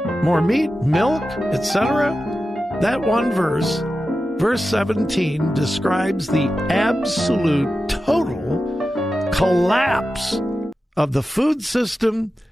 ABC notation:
X:1
M:4/4
L:1/8
Q:"Swing" 1/4=135
K:Fm
V:1 name="Upright piano"
c A z2 a c e g | a3 f e d c =A | B4 z4 | z4 d c =e =d |
e4 z3 =d | (3d e d c e =e2 z2 |]
V:2 name="Upright piano"
F,,2 [G,A,EF] z C,,2 [G,A,EF] z | [C,,C,]2 [G,A,EF] z C,,2 [G,A,EF] z | [C,,=E,]2 [B,CD=E] z G,,,2 [B,CDE] z | [G,,,G,,]2 [B,CD=E] z [G,,,G,,]2 [B,CDE] z |
[F,,F,]2 [A,EFG] z =D,,2 [^A,C=D^F] z | G,,2 [G,B,F] z C,,2 [^G,B,C=E] z |]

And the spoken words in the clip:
more meat, milk, etc. That one verse, verse 17, describes the absolute total collapse of the food system